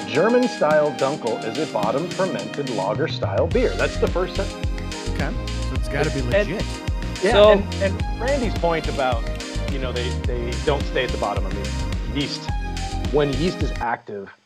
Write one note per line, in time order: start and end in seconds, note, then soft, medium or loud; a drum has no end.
0.00 1.23 G3 medium
0.00 1.23 A#3 medium
0.00 1.24 C4 medium
0.00 1.24 D#4 medium
0.00 1.25 D#4 medium
0.00 1.24 A#4 loud
0.00 1.25 A#4 medium
0.00 1.23 C5 medium
0.00 0.14 G#5 loud
0.00 closed hi-hat soft
0.15 0.67 G#5 loud
0.15 closed hi-hat medium
0.29 closed hi-hat soft
0.43 open hi-hat loud
0.57 closed hi-hat soft
0.71 1.23 G5 loud
0.71 snare loud
0.71 closed hi-hat medium
0.86 closed hi-hat soft
0.99 open hi-hat loud
1.14 closed hi-hat soft
1.27 2.94 C3 medium
1.27 1.66 D#3 medium
1.27 2.94 A#3 medium
1.27 1.66 A#3 medium
1.27 1.66 C4 medium
1.27 1.67 D4 medium
1.27 1.67 G4 medium
1.27 1.83 F5 loud
1.27 2.94 D#6 medium
1.27 closed hi-hat medium
1.42 closed hi-hat soft
1.55 open hi-hat loud
1.69 2.08 D#3 loud
1.69 2.08 A#3 medium
1.69 2.08 C4 medium
1.69 2.08 D4 medium
1.69 2.08 F4 loud
1.69 closed hi-hat soft
1.83 3.19 D#5 medium
1.83 snare loud
1.83 closed hi-hat medium
1.98 closed hi-hat soft
2.10 2.96 D3 medium
2.10 2.95 D#3 medium
2.10 2.95 A#3 medium
2.10 2.95 C4 medium
2.10 2.96 A#4 loud
2.10 snare soft
2.10 open hi-hat loud
2.26 closed hi-hat soft
2.39 closed hi-hat medium
2.54 finger snap medium
2.54 closed hi-hat soft
2.67 open hi-hat loud
2.82 closed hi-hat medium
2.95 high tom medium
3.10 high tom medium
3.23 mid tom medium
3.38 mid tom medium
3.51 3.87 F1 loud
3.51 3.90 F3 medium
3.51 3.91 G#3 medium
3.51 5.46 G#3 medium
3.51 3.91 C4 medium
3.51 3.91 D#4 medium
3.51 3.91 G4 medium
3.51 3.77 F5 loud
3.51 5.46 G5 medium
3.51 5.46 D#6 medium
3.51 kick loud
3.51 closed hi-hat medium
3.51 crash loud
3.79 4.07 D#5 loud
3.79 open hi-hat loud
3.94 4.03 F1 medium
3.94 4.32 F3 loud
3.94 4.32 G#3 medium
3.94 4.32 C4 medium
3.94 4.32 D#4 medium
3.94 4.33 F4 loud
3.94 closed hi-hat medium
4.07 4.62 C5 loud
4.07 kick loud
4.07 snare loud
4.07 closed hi-hat medium
4.34 4.46 F1 loud
4.34 5.45 F3 medium
4.34 5.46 G#3 medium
4.34 5.46 C4 medium
4.34 5.46 D#4 medium
4.34 5.47 G#4 loud
4.34 open hi-hat loud
4.50 closed hi-hat medium
4.63 4.89 C5 loud
4.63 muted fingered electric bass stroke soft
4.63 kick loud
4.63 closed hi-hat medium
4.78 4.87 F1 medium
4.78 finger snap medium
4.91 5.20 A#4 medium
4.91 open hi-hat loud
5.06 5.15 F1 medium
5.06 closed hi-hat medium
5.20 5.76 C5 medium
5.20 kick loud
5.20 snare loud
5.20 closed hi-hat medium
5.35 5.69 A#1 loud
5.47 7.97 C5 medium
5.47 7.97 A#5 medium
5.47 7.97 D#6 medium
5.47 open hi-hat loud
5.62 closed hi-hat medium
5.75 6.11 A#1 loud
5.75 6.15 F3 medium
5.75 6.15 A#3 medium
5.75 6.15 C4 medium
5.75 6.15 D#4 medium
5.75 6.15 G#4 loud
5.75 6.32 D#5 loud
5.75 kick loud
5.75 closed hi-hat medium
6.04 open hi-hat loud
6.18 6.28 A#1 medium
6.18 6.56 F3 loud
6.18 6.56 A#3 medium
6.18 6.57 C4 medium
6.18 6.57 D#4 medium
6.18 6.57 G4 loud
6.18 closed hi-hat medium
6.32 kick loud
6.32 snare loud
6.32 closed hi-hat medium
6.59 6.70 A#1 loud
6.59 7.96 F3 medium
6.59 7.96 A#3 medium
6.59 7.97 C4 medium
6.59 7.97 D#4 medium
6.59 7.97 A#4 loud
6.59 snare soft
6.59 open hi-hat loud
6.74 closed hi-hat medium
6.88 kick loud
6.88 closed hi-hat medium
7.02 7.12 A#1 medium
7.02 finger snap medium
7.02 snare soft
7.16 open hi-hat loud
7.30 7.40 A#1 medium
7.30 closed hi-hat medium
7.44 kick loud
7.44 snare loud
7.44 closed hi-hat medium
7.59 7.93 F2 loud
7.72 open hi-hat loud
7.87 closed hi-hat medium
7.99 8.35 G#1 loud
7.99 8.39 A#3 medium
7.99 8.39 C4 medium
7.99 8.39 D#4 medium
7.99 8.39 G4 medium
7.99 8.39 G#4 loud
7.99 10.22 A#4 medium
7.99 10.22 G5 medium
7.99 8.26 G#5 loud
7.99 10.22 C6 medium
7.99 kick loud
7.99 closed hi-hat medium
8.28 9.12 F5 loud
8.28 open hi-hat loud
8.42 8.52 G#1 medium
8.42 8.81 G3 loud
8.42 8.81 A#3 medium
8.42 8.81 C4 medium
8.42 8.81 D#4 medium
8.42 8.81 G4 loud
8.42 closed hi-hat medium
8.56 kick loud
8.56 snare loud
8.56 closed hi-hat medium
8.83 8.94 G#1 loud
8.83 10.20 G3 medium
8.83 10.21 A#3 medium
8.83 10.21 C4 medium
8.83 10.21 D#4 medium
8.83 10.21 A#4 loud
8.83 open hi-hat loud
8.99 closed hi-hat medium
9.12 9.38 D#5 loud
9.12 muted fingered electric bass stroke soft
9.12 kick loud
9.12 closed hi-hat medium
9.27 9.36 G#1 medium
9.27 finger snap medium
9.40 9.66 D5 medium
9.40 open hi-hat loud
9.55 9.64 G#1 medium
9.55 closed hi-hat medium
9.68 9.96 C5 medium
9.68 kick loud
9.68 snare loud
9.68 closed hi-hat soft
9.83 10.17 D#2 loud
9.96 10.22 A#4 medium
9.96 open hi-hat loud
10.11 closed hi-hat medium
10.24 10.59 C2 loud
10.24 10.63 D#3 medium
10.24 10.63 A#3 medium
10.24 10.64 C4 medium
10.24 10.64 D4 medium
10.24 10.64 G4 loud
10.24 12.46 C5 medium
10.24 11.89 C5 loud
10.24 12.46 A#5 medium
10.24 12.46 D#6 medium
10.24 kick loud
10.24 closed hi-hat medium
10.52 open hi-hat loud
10.66 10.76 C2 medium
10.66 11.05 D#3 loud
10.66 11.05 A#3 medium
10.66 11.05 C4 medium
10.66 11.05 D4 medium
10.66 11.05 F4 loud
10.66 closed hi-hat medium
10.80 kick loud
10.80 snare loud
10.80 closed hi-hat soft
11.07 11.19 C2 loud
11.07 12.04 D#3 medium
11.07 12.04 A#3 medium
11.07 12.04 C4 medium
11.07 12.05 D4 medium
11.07 12.05 A#4 loud
11.07 snare soft
11.07 open hi-hat loud
11.23 closed hi-hat medium
11.36 kick loud
11.36 closed hi-hat soft
11.51 11.81 C2 medium
11.51 finger snap medium
11.51 snare soft
11.65 open hi-hat loud
11.79 11.98 G1 medium
11.79 closed hi-hat medium
11.92 kick loud
11.92 snare loud
11.92 closed hi-hat soft
12.07 12.16 C2 medium
12.07 12.45 D#3 medium
12.07 12.45 A#3 medium
12.07 12.45 C4 medium
12.07 12.46 D4 medium
12.07 12.46 A#4 medium
12.21 open hi-hat loud
12.35 closed hi-hat medium
12.48 12.84 F1 medium
12.48 12.87 F3 medium
12.48 12.88 G#3 medium
12.48 13.83 G#3 medium
12.48 12.88 C4 medium
12.48 12.88 D#4 medium
12.48 12.88 G4 loud
12.48 13.83 G5 medium
12.48 12.75 G#5 loud
12.48 13.83 D#6 medium
12.48 kick loud
12.48 closed hi-hat medium
12.77 13.03 G5 loud
12.77 open hi-hat loud
12.91 13.00 F1 medium
12.91 13.29 F3 loud
12.91 13.29 G#3 medium
12.91 13.30 C4 medium
12.91 13.30 D#4 medium
12.91 13.30 F4 loud
12.91 closed hi-hat medium
13.05 13.57 D#5 loud
13.05 kick loud
13.05 snare loud
13.05 closed hi-hat soft
13.32 13.43 F1 loud
13.32 13.83 F3 medium
13.32 13.83 G#3 medium
13.32 13.83 C4 medium
13.32 13.83 D#4 medium
13.32 13.83 G#4 loud
13.32 open hi-hat loud
13.48 closed hi-hat medium
13.61 13.83 D#5 loud
13.61 muted fingered electric bass stroke soft
13.61 kick loud
13.61 closed hi-hat soft
13.76 13.83 F1 medium
13.76 finger snap medium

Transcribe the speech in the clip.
German style Dunkel is a bottom fermented lager style beer. That's the first sentence. okay. So it's got to be It's- and- legit. Yeah, So- and, and Randy's point about you know they they don't stay at the bottom. I mean, yeast when yeast is active,